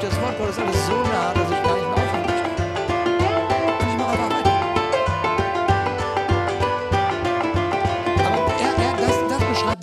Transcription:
Already playing: D2 A2 A3 D4 D5
0.10 A2 F3 A3 D4, bodhran
0.28 F3 A3 D4, bodhran
0.42 A2 F3 A3 D4, bodhran
0.58 F3 A3 D4 F4 F5, bodhran
0.68 bodhran
0.72 G2 D3 B3 D4 G4 G5, bodhran
0.91 D3 B3 D4 B4 B5, bodhran
1.04 G2 D3 B3 D4 A4 A5, bodhran
1.20 B3 D4 G4 G5, bodhran
1.25 D3
1.33 G2 D3 B3 F4 F5, bodhran
1.38 D4
1.52 B3 D4 G4 G5
1.56 D3
1.64 G2 D3 B4 B5, bodhran
1.68 B3 D4
1.83 D3 B3 D4
1.95 A2 F3 A3 D4 G4 G5, bodhran
2.13 F3 A3 D4 F4 F5, bodhran
2.24 A2 G4 F5
2.28 F3 A3 D4 F4, bodhran
2.44 F3 A3 D4 E4 E5, bodhran
2.57 A2 F3 A3 F4 F5, bodhran
2.61 D4
2.75 F3 A3 D4 G4 G5, bodhran
2.88 A2 F3 A3 D4 F4 F5, bodhran
3.06 F3 A3 D4 F4 F5
3.19 A2 E3 C4 E4 A4 A5, bodhran
3.37 E3 C4 E4 A5, bodhran
3.50 A2 E3 C4 E4 G4 G5, bodhran
3.67 E3 C4 E4 A4 A5, bodhran
3.80 A2 E3 C4 E4 A4 A5, bodhran
3.98 E3 C4 E4 G4 G5, bodhran
4.13 A2 E3 C4 E4 A4 A5, bodhran
4.30 E3 C4 E4 A4 A5
4.43 A2 D3 A3 F4 G4 G5, bodhran
4.62 A3 F4 F5, bodhran
4.66 D3
4.73 A2 D3 A3 A4 B5, bodhran
4.78 F4
4.92 D3 A3 F4 C5 C6, bodhran
5.06 A2 D3 A3 B4 B5, bodhran
5.10 F4
5.20 A5 B5
5.24 D3 A3 F4 A4, bodhran
5.36 A2 D3 A3 G4 G5, bodhran
5.40 F4
5.53 A3 F4 F5, bodhran
5.58 D3
5.66 G2 D3 B3 D4 G4 G5, bodhran
5.85 D3 B3 D4 B4 B5, bodhran
5.98 G2 D3 B3 D4 A4 A5, bodhran
6.17 D3 B3 D4 G4 G5, bodhran
6.26 G2 F4 G5
6.31 D3 B3 D4 F5, bodhran
6.47 D3 B3 D4 G4 G5, bodhran
6.60 G2 D3 B3 D4 B4 B5, bodhran
6.78 D3 B3 D4
6.91 A2 F3 A3 D4 G4 G5, bodhran
7.10 F3 A3 D4 F4, bodhran
7.22 A2 F3 A3 F4 F5, bodhran
7.27 D4
7.41 F3 A3 D4 E4 E5, bodhran
7.54 A2 F3 A3 D4 F4 F5, bodhran
7.71 F3 A3 D4 G4 G5, bodhran
7.85 A2 F3 A3 D4 F5, bodhran
7.89 F4
8.03 F3 A3 D4 F4 F5
8.14 A2 E3 G5, bodhran
8.19 C4 E4 G4
8.33 C4 E4 B4 B5, bodhran
8.37 E3
8.47 A2 E3 C4 E4 A4 A5, bodhran
8.64 E3 C4 E4 G4 G5, bodhran
8.77 A2 E3 C4 E4 F4 F5, bodhran
8.94 E3 C4 E4 G4, bodhran
9.07 A2 E3 C4 E4 B4 B5, bodhran
9.24 E3 C4 E4
9.38 A2 D3 A3 F4 A4 A5, bodhran
9.55 D3 A3 F4, bodhran
9.67 A2 D3 B4 A5, bodhran

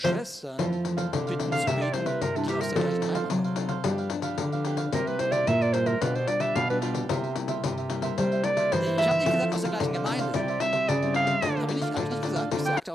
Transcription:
0.04 F3 A3 C4 C5 E5 F5, pandeiro
0.58 F2 E3 F3 A3 C4 E4 A4 C5 F5, pandeiro
0.73 pandeiro
0.84 E3 A3 C4, muted cavaquinho stroke, pandeiro
0.97 A4 C5 F5, pandeiro
1.12 C3 D3 E4 A4 C5 F5, pandeiro
1.27 A4 C5 F5, pandeiro
1.39 E3 A3 C4 E4 A4 C5 F5, pandeiro
1.51 A4 C5 F5, pandeiro
1.66 C3 G3 A#3 E4 A#4 C5 E5, pandeiro
1.81 A#4 C5 D5 E5, pandeiro
1.93 G3 A#3 E4 C5, muted cavaquinho stroke, pandeiro
2.06 A#4 B4 C5 E5, pandeiro
2.21 G2 C3 A#4, pandeiro
2.35 G3 A#3 D4 E4 A#4 C5 E5, pandeiro
2.47 E4 G4 A#4 C5 E5, pandeiro
2.60 A#4 C5 E5, pandeiro
2.76 F3 C4 D#4 A4 C5 F5, pandeiro
2.90 C4 D#4 A4, pandeiro
3.02 C4 D#4 A4, muted cavaquinho stroke, pandeiro
3.15 A4 C5 F5, pandeiro
3.30 C3 F#3 D#4 A4 C5 F5, pandeiro
3.44 A4 C5 F5, pandeiro
3.56 C4 D#4 A4 C5 F5, pandeiro
3.69 A4 C5 F5, pandeiro
3.84 G2 F3 G3 B3 D4 G4 B4 F5, pandeiro
3.98 G4 B4 F5, pandeiro
4.10 F3 B3 D4, muted cavaquinho stroke, pandeiro
4.22 G4 B4 F5, pandeiro
4.38 D3, pandeiro
4.52 F3 B3 D4 G4 B4 F5, pandeiro
4.65 D4 G4 B4 F5, pandeiro
4.77 G4 B4 F5, pandeiro
4.93 C3 G3 A#3 E4 A#4 C5 E5, pandeiro
5.07 G3 A#3 E4 B4, pandeiro
5.19 G3 A#3 E4 C5, muted cavaquinho stroke, pandeiro
5.31 A#4 C5 D5 E5, pandeiro
5.47 G2 A#2 E4 A#4 C5 E5, pandeiro
5.61 A#4 C5 D5 E5, pandeiro
5.73 G3 A#3 E4 A#4 C5 E5, pandeiro
5.86 A#4 C5 E5, pandeiro
6.01 B2 G3 D4 F4 G4 B4 D5, pandeiro
6.15 G4 B4 C5 D5, pandeiro
6.27 G3 D4 F4 D5, muted cavaquinho stroke, pandeiro
6.40 G4 B4 D5 E5, pandeiro
6.55 B2 F5, pandeiro
6.70 G3 D4 F4 G4 B4 D5, pandeiro
6.81 G3 D4 F4 G4 B4 D5, pandeiro
6.94 G4 B4 D5, pandeiro
7.09 C3 G3 A#3 E4 A#4 C5 E5, pandeiro
7.24 pandeiro
7.36 G3 A#3 E4, muted cavaquinho stroke, pandeiro
7.48 A#4 C5 E5, pandeiro
7.64 G2 C3 E4 A#4 C5 E5, pandeiro
7.78 A#4 C5 E5, pandeiro
7.90 G3 A#3 E4 A#4 C5 E5, pandeiro
8.02 A#4 C5 E5, pandeiro
8.18 C3 G3 E4 A#4 C5 E5, pandeiro
8.32 A#4 C5 E5, pandeiro
8.44 G3 A#3 E4 D5, pandeiro
8.57 A#4 C5 E5, pandeiro
8.72 G2 E3 C5, pandeiro
8.86 G3 A#3 E4 A#4 C5 E5, pandeiro
8.98 E4 A#4 C5 E5, pandeiro
9.11 A#4 C5 E5, pandeiro
9.26 F3 C4 E4 A4 C5 F5, pandeiro
9.40 C4 E4 A4, pandeiro
9.52 C4 E4 A4, pandeiro
9.65 A4 C5 F5, pandeiro
9.80 C3 D3 E4 A4 C5 F5, pandeiro
9.94 A4 C5 F5, pandeiro
10.06 C4 E4 A4 C5 F5, pandeiro
10.19 A4 C5 F5, pandeiro
10.34 C3 G3 C4 E4 G4 C5 D5 E5, pandeiro
10.48 G4 C5 E5, pandeiro
10.60 G3 C4 E4 E5, muted cavaquinho stroke, pandeiro
10.73 G4 C5 E5, pandeiro
10.89 G2 C#3 D5, pandeiro
11.02 G3 C4 E4 G4 C5 E5, pandeiro
11.14 E4 G4 C5 E5 F5, pandeiro
11.27 G4 C5 E5, pandeiro
11.42 D3 A3 D4 F4 A4 D5 F5, pandeiro
11.57 A3 D4 F4, pandeiro
11.69 A3 D4 F4, muted cavaquinho stroke, pandeiro
11.82 A4 D5 F5, pandeiro
11.96 A2 D3 D4 A4 D5 F5, pandeiro
12.11 A4 D5 F5, pandeiro
12.23 A3 D4 F4 A4 D5 F5, pandeiro
12.35 A4 D5 F5, pandeiro
12.51 D3 A#3 C4 D4 F4 A#4 C5 D5, pandeiro
12.65 A#4 C5 D5 G5, pandeiro
12.77 A#3 F5, pandeiro

